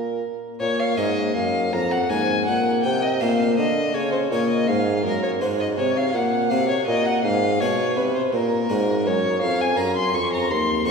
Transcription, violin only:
Already playing: A#4
0.60 C#5
0.80 F5
0.97 D#5
1.36 F5
1.73 A#5
1.92 F#5
2.10 G#5
2.46 F#5
2.83 G5
3.03 D#5
3.20 F5
3.58 D#5
3.95 C#5
4.12 C5
4.31 C#5
4.50 D#5
4.68 F5
5.05 A#4
5.23 C#5
5.41 C5
5.60 D#5
5.78 C#5
5.97 F5
6.16 F#5
6.50 F5
6.69 C#5
6.87 D#5
7.06 F#5
7.24 F5
7.61 C#5
7.97 B4
8.15 C5
8.34 A#4
9.07 C#5
9.42 F5
9.61 G#5
9.77 A#5
9.96 C6
10.15 C#6
10.33 A#5
10.51 C6
10.87 C#6

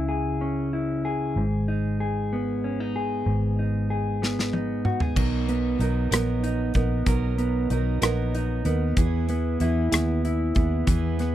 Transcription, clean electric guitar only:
Already playing: C#3 C#4 E4
0.09 G#4
0.41 C#4
0.73 E4
1.05 G#4
1.37 G#2
1.68 D#4
2.00 G#4
2.33 B3
2.64 C#4
2.80 D#4
2.96 G#4
3.26 G#2
3.59 D#4
3.90 G#4
4.22 B3
4.53 D#4
4.85 F#4
5.01 G#4
5.49 B3
5.81 D#4
6.12 B3
6.43 D#4
6.75 B3
7.38 B3
7.71 D#4
8.02 B3
8.35 D#4
8.66 B3
9.30 B3
9.61 E4
9.92 B3
10.25 E4
10.56 B3
11.20 B3

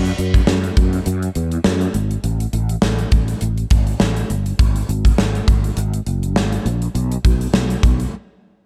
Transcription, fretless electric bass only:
Already playing: F#2
0.18 F#2
0.47 F#2
0.77 F#2
1.06 F#2
1.36 E2
1.65 F#2
1.94 G#1
2.24 A1
2.53 A1
2.82 A1
3.12 A1
3.41 A1
3.71 G#1
4.01 A1
4.30 G1
4.59 G#1
4.89 G#1
5.18 G#1
5.48 G#1
5.77 G#1
6.06 F#1
6.36 G#1
6.65 A#1
6.95 B1
7.24 B1
7.53 B1
7.83 B1

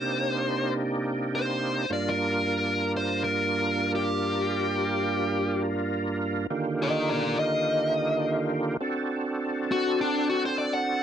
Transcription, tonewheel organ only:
Already playing: C3 A#3 D4 D#4 G4
1.90 G2 A#3 D4 F4 A#4
6.50 D3 D#3 A#3 F4 G4
8.81 C4 D4 F#4 A4

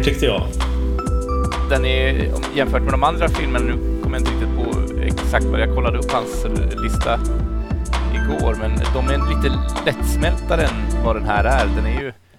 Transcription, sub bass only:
Already playing: A1
0.38 B1
1.07 A1
1.29 C2
2.67 B1
2.90 A1
4.04 B1
4.73 A1
4.96 C2
6.33 E1
6.56 A1
7.71 B1
8.40 A1
8.62 C2
10.00 B1
10.22 A1
11.36 B1

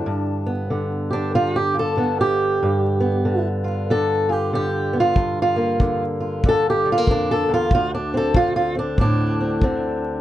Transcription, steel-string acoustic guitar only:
Already playing: D3 D4
0.06 G2
0.46 B3
0.70 D3
1.10 D4 G4
1.35 D3 F4
1.56 G4
1.74 F4
1.79 A4
1.97 D3 B3
2.21 G4
2.63 G2
3.00 B3
3.25 D3
3.64 F4
3.90 D3 A4
4.29 F4 G4
4.53 D3 G4
4.93 B3
5.00 F4
5.16 G2
5.42 F4
5.56 A#3
5.80 D3
6.20 F4
6.45 D3 A4
6.70 G4
6.85 G3
6.92 F4
6.98 A#3
7.10 F2 D4
7.31 A4
7.49 E2
7.54 F4
7.74 D2 F4
7.95 D4
8.14 C4 A4
8.35 D3 F4
8.56 F4
8.75 C4 D4
9.00 A2 D4
9.40 C4
9.63 D3 C4

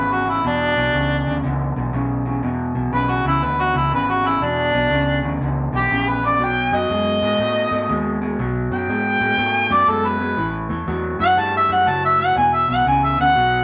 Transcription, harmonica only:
Already playing: B4
0.13 F#4
0.30 E4
0.47 D4
2.94 B4
3.11 F#4
3.27 E4
3.43 B4
3.61 F#4
3.77 E4
3.94 B4
4.11 F#4
4.27 E4
4.43 D4
5.76 G4
6.09 B4
6.26 D5
6.43 G5
6.75 D#5
8.74 G5
9.73 D5
9.90 A4
10.06 B4
11.22 F#5
11.40 A5
11.57 E5
11.72 F#5
11.89 A5
12.05 E5
12.20 F#5
12.37 G#5
12.53 E5
12.70 F#5
12.88 G#5
13.04 E5
13.20 F#5

